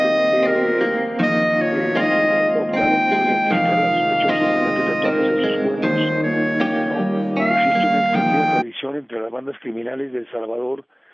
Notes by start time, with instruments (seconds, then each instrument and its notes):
Already playing: felt piano D#1 D#2 D#3 C4 G4 G#4, clean electric guitar D#3 A#3 C4, clarinet D#5
0.04 felt piano G4
0.43 clean electric guitar C4, felt piano G#4
0.47 clarinet A#4
0.80 clean electric guitar A#3, felt piano G4
1.19 felt piano A#1 A#2, clean electric guitar D#3, clarinet D#5
1.58 felt piano F3, clarinet C#5
1.95 clean electric guitar G#3 C4 F4, felt piano D#4
2.00 clarinet D#5
2.35 felt piano G#4
2.73 clean electric guitar C4, felt piano D#4, clarinet G5
3.12 clean electric guitar G#3, felt piano G#4
3.51 felt piano F1 F2, clean electric guitar D#3, clarinet F5
3.89 felt piano F3
4.28 clean electric guitar G#3 C4 F4, felt piano D#4, clarinet D#5
4.66 felt piano G#4
5.05 clean electric guitar C4, felt piano D#4, clarinet A#4
5.44 clean electric guitar G#3, felt piano G#4
5.83 felt piano D#1 D#2, clean electric guitar D#3, clarinet C5
6.22 felt piano A#2, clarinet C#5
6.60 felt piano D#3, clean electric guitar A#3 C#4 G4
6.98 felt piano G3
7.37 felt piano A#3, clean electric guitar C#4, clarinet F5
7.75 felt piano G3, clean electric guitar A#3
8.14 felt piano A#1, clean electric guitar D#3, clarinet G5
8.54 felt piano A#2